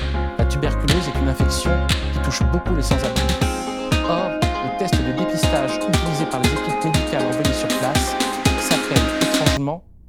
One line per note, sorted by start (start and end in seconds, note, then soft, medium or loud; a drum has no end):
0.01 0.28 C#2 medium
0.14 0.31 G#3 medium
0.14 0.31 C4 medium
0.14 0.31 C#4 medium
0.14 0.31 F4 loud
0.39 0.57 C2 medium
0.39 0.56 G#3 medium
0.39 0.56 C4 medium
0.39 0.56 C#4 medium
0.39 0.56 F4 loud
0.39 kick loud
0.64 1.00 G#1 medium
0.64 0.81 G#3 medium
0.64 0.81 C4 medium
0.64 0.81 C#4 medium
0.64 0.81 D#4 medium
0.89 1.06 G#3 loud
0.89 1.06 C4 loud
0.89 1.07 C#4 loud
0.89 1.07 F4 loud
0.89 kick loud
0.89 clap loud
1.15 1.33 C#2 medium
1.15 1.32 G#3 medium
1.15 1.32 C4 medium
1.15 1.32 C#4 medium
1.15 1.32 F4 loud
1.40 1.58 C#2 loud
1.40 1.57 G#3 loud
1.40 1.57 C4 loud
1.40 1.57 C#4 loud
1.40 1.57 F4 loud
1.40 kick loud
1.65 1.92 C#2 medium
1.65 1.82 G#3 loud
1.65 1.82 C4 loud
1.65 1.82 C#4 loud
1.65 1.82 F4 loud
1.90 2.07 G#3 medium
1.90 2.07 C4 medium
1.90 2.07 C#4 medium
1.90 2.07 D#4 medium
1.90 kick loud
1.90 clap loud
2.03 2.30 C#2 medium
2.15 2.32 G#3 medium
2.15 2.33 C4 medium
2.15 2.33 C#4 medium
2.15 2.33 F4 medium
2.41 2.59 C2 loud
2.41 2.58 G#3 medium
2.41 2.58 C4 medium
2.41 2.58 C#4 medium
2.41 2.58 F4 loud
2.41 kick loud
2.66 3.02 G#1 medium
2.66 2.83 G#3 medium
2.66 2.83 C4 medium
2.66 2.83 C#4 medium
2.66 2.83 F4 medium
2.91 3.08 G#3 loud
2.91 3.08 C4 loud
2.91 3.41 C4 medium
2.91 3.08 C#4 loud
2.91 3.08 G4 loud
2.91 kick loud
2.91 snare medium
3.04 snare medium
3.16 3.34 C#2 medium
3.16 3.33 G#3 medium
3.16 3.33 C4 medium
3.16 3.33 C#4 medium
3.16 3.33 G4 medium
3.16 snare medium
3.29 snare medium
3.41 3.58 G#3 medium
3.41 3.59 C4 medium
3.41 3.89 C4 medium
3.41 3.60 D#4 medium
3.41 3.59 D#4 medium
3.41 3.59 F4 loud
3.41 3.60 G#4 medium
3.41 3.61 C5 medium
3.41 kick loud
3.41 snare medium
3.41 crash medium
3.41 riser medium
3.66 3.84 G#3 medium
3.66 3.84 C4 medium
3.66 3.79 D#4 medium
3.66 3.84 D#4 medium
3.66 3.84 G#4 medium
3.66 3.79 G#4 medium
3.66 3.78 C5 medium
3.79 3.91 D#4 medium
3.79 3.91 G#4 medium
3.79 3.92 C5 medium
3.92 4.09 G#3 medium
3.92 4.09 C4 medium
3.92 4.44 D#4 medium
3.92 4.09 D#4 medium
3.92 4.09 F4 medium
3.92 muted clean electric guitar stroke soft
3.92 kick loud
3.92 snare medium
4.04 4.16 D#4 medium
4.04 4.16 G#4 medium
4.04 4.17 C5 medium
4.17 4.34 G#3 medium
4.17 4.34 C4 medium
4.17 4.32 D#4 medium
4.17 4.34 D#4 medium
4.17 4.34 F4 medium
4.17 4.29 G#4 medium
4.17 4.28 C5 medium
4.29 muted clean electric guitar stroke soft
4.42 4.59 G#3 loud
4.42 4.59 C4 medium
4.42 4.59 D#4 medium
4.42 4.94 F4 medium
4.42 4.59 F4 loud
4.42 muted clean electric guitar stroke soft
4.42 kick loud
4.42 snare medium
4.54 4.66 D#4 medium
4.54 4.66 G#4 medium
4.54 4.67 C5 medium
4.67 4.85 G#3 medium
4.67 4.85 C4 medium
4.67 4.85 D#4 medium
4.67 4.85 G#4 medium
4.67 muted clean electric guitar stroke soft
4.80 muted clean electric guitar stroke soft
4.92 5.10 G#3 medium
4.92 5.10 C4 medium
4.92 5.42 D#4 medium
4.92 5.10 D#4 medium
4.92 5.10 G4 medium
4.92 muted clean electric guitar stroke soft
4.92 kick loud
4.92 snare medium
5.05 muted clean electric guitar stroke soft
5.17 5.35 G#3 medium
5.17 5.35 C4 medium
5.17 5.36 D#4 medium
5.17 5.35 D#4 medium
5.17 5.35 F4 medium
5.17 5.30 G#4 medium
5.17 5.29 C5 medium
5.30 muted clean electric guitar stroke soft
5.43 5.60 G#3 medium
5.43 5.60 C4 medium
5.43 5.62 D#4 medium
5.43 5.60 D#4 medium
5.43 5.95 D#4 medium
5.43 5.60 F4 loud
5.43 5.62 G#4 medium
5.43 5.62 C5 medium
5.43 kick loud
5.43 snare medium
5.43 closed hi-hat medium
5.43 shaker medium
5.55 closed hi-hat medium
5.55 shaker medium
5.68 5.85 G#3 medium
5.68 5.85 C4 medium
5.68 5.81 D#4 medium
5.68 5.85 D#4 medium
5.68 5.86 F4 medium
5.68 5.80 G#4 medium
5.68 5.79 C5 medium
5.68 shaker medium
5.81 5.92 D#4 medium
5.81 5.93 G#4 medium
5.81 5.93 C5 medium
5.81 closed hi-hat soft
5.81 shaker medium
5.93 6.11 G#3 medium
5.93 6.11 C4 medium
5.93 6.11 D#4 medium
5.93 6.11 F4 medium
5.93 6.44 G4 loud
5.93 muted clean electric guitar stroke soft
5.93 kick loud
5.93 snare medium
5.93 closed hi-hat medium
5.93 shaker medium
6.06 6.17 D#4 medium
6.06 6.18 G#4 medium
6.06 6.19 C5 medium
6.06 closed hi-hat medium
6.06 shaker medium
6.18 6.36 G#3 medium
6.18 6.36 C4 medium
6.18 6.33 D#4 medium
6.18 6.36 D#4 medium
6.18 6.36 F4 medium
6.18 6.31 G#4 medium
6.18 6.30 C5 medium
6.18 shaker medium
6.31 muted clean electric guitar stroke soft
6.31 closed hi-hat soft
6.31 shaker medium
6.44 6.61 G#3 medium
6.44 6.61 C4 medium
6.44 6.61 D#4 medium
6.44 6.61 F4 loud
6.44 6.96 G#4 loud
6.44 muted clean electric guitar stroke soft
6.44 kick loud
6.44 snare medium
6.44 closed hi-hat medium
6.44 shaker medium
6.56 6.68 D#4 medium
6.56 6.68 G#4 medium
6.56 6.69 C5 medium
6.56 closed hi-hat soft
6.56 shaker medium
6.69 6.86 G#3 medium
6.69 6.86 C4 medium
6.69 6.86 D#4 medium
6.69 6.86 G#4 medium
6.69 muted clean electric guitar stroke soft
6.69 shaker medium
6.81 muted clean electric guitar stroke soft
6.81 closed hi-hat soft
6.81 shaker medium
6.94 7.11 G#3 medium
6.94 7.11 C4 medium
6.94 7.12 D#4 medium
6.94 7.42 D#4 loud
6.94 7.12 F4 medium
6.94 muted clean electric guitar stroke soft
6.94 kick loud
6.94 snare medium
6.94 closed hi-hat medium
6.94 shaker medium
7.07 muted clean electric guitar stroke soft
7.07 closed hi-hat medium
7.07 shaker medium
7.19 7.37 G#3 medium
7.19 7.37 C4 medium
7.19 7.38 D#4 medium
7.19 7.37 D#4 medium
7.19 7.37 G4 medium
7.19 7.32 G#4 medium
7.19 7.31 C5 medium
7.19 shaker medium
7.32 muted clean electric guitar stroke soft
7.32 closed hi-hat medium
7.32 shaker medium
7.44 7.62 G#3 medium
7.44 7.62 C4 medium
7.44 7.63 D#4 medium
7.44 7.62 D#4 medium
7.44 7.97 D#4 loud
7.44 7.62 F4 loud
7.44 7.64 G#4 medium
7.44 7.64 C5 medium
7.44 kick loud
7.44 snare medium
7.44 closed hi-hat medium
7.44 shaker medium
7.57 closed hi-hat medium
7.57 shaker medium
7.70 7.87 G#3 medium
7.70 7.87 C4 medium
7.70 7.82 D#4 medium
7.70 7.87 D#4 medium
7.70 7.87 G4 medium
7.70 7.82 G#4 medium
7.70 7.81 C5 medium
7.70 snare medium
7.70 open hi-hat medium
7.70 shaker medium
7.70 shaker soft
7.82 7.94 D#4 medium
7.82 7.95 G#4 medium
7.82 7.95 C5 medium
7.82 closed hi-hat medium
7.82 shaker medium
7.95 8.12 G#3 medium
7.95 8.12 C4 medium
7.95 8.12 D#4 medium
7.95 8.12 F4 medium
7.95 8.42 G4 loud
7.95 kick loud
7.95 snare medium
7.95 closed hi-hat medium
7.95 shaker medium
8.08 8.19 D#4 medium
8.08 8.20 G#4 medium
8.08 8.20 C5 medium
8.08 closed hi-hat medium
8.08 shaker medium
8.20 8.37 G#3 medium
8.20 8.38 C4 medium
8.20 8.35 D#4 medium
8.20 8.38 D#4 medium
8.20 8.38 G#4 medium
8.20 8.33 G#4 medium
8.20 8.32 C5 medium
8.20 snare medium
8.20 open hi-hat medium
8.20 shaker soft
8.20 shaker medium
8.33 muted clean electric guitar stroke medium
8.33 closed hi-hat soft
8.33 shaker medium
8.45 8.63 G#3 loud
8.45 8.63 C4 medium
8.45 8.63 D#4 medium
8.45 8.63 F4 loud
8.45 8.98 G#4 loud
8.45 muted clean electric guitar stroke soft
8.45 kick loud
8.45 snare loud
8.45 closed hi-hat medium
8.45 shaker medium
8.58 8.70 D#4 medium
8.58 8.70 G#4 medium
8.58 8.71 C5 medium
8.58 closed hi-hat medium
8.58 shaker medium
8.58 shaker soft
8.71 8.88 G#3 medium
8.71 8.88 C4 medium
8.71 8.88 D#4 medium
8.71 8.88 F4 medium
8.71 muted clean electric guitar stroke soft
8.71 snare loud
8.71 open hi-hat medium
8.71 shaker medium
8.83 muted clean electric guitar stroke soft
8.83 closed hi-hat soft
8.83 shaker medium
8.83 shaker soft
8.96 9.13 G#3 medium
8.96 9.13 C4 medium
8.96 9.45 D#4 medium
8.96 9.13 D#4 medium
8.96 9.13 F4 medium
8.96 muted clean electric guitar stroke soft
8.96 kick loud
8.96 snare medium
8.96 closed hi-hat medium
8.96 shaker medium
9.08 muted clean electric guitar stroke soft
9.08 closed hi-hat medium
9.08 shaker soft
9.21 9.38 G#3 medium
9.21 9.38 C4 medium
9.21 9.40 D#4 medium
9.21 9.38 D#4 medium
9.21 9.38 F4 medium
9.21 9.34 G#4 medium
9.21 9.33 C5 loud
9.21 snare loud
9.21 open hi-hat medium
9.21 shaker soft
9.21 shaker medium
9.34 muted clean electric guitar stroke soft
9.34 snare loud
9.34 closed hi-hat medium
9.34 shaker medium
9.46 9.57 G#3 medium
9.46 9.57 C4 medium
9.46 9.57 D#4 medium
9.46 9.57 D#4 loud
9.46 9.57 D#4 medium
9.46 9.57 F4 loud
9.46 9.57 G#4 medium
9.46 9.57 C5 loud
9.46 kick loud
9.46 snare loud
9.46 closed hi-hat medium
9.46 shaker medium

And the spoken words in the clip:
La tuberculose est une infection qui touche beaucoup les sans-abri. Or, le test de dépistage utilisé par les équipes médicales envoyées sur place s'appelle étrangement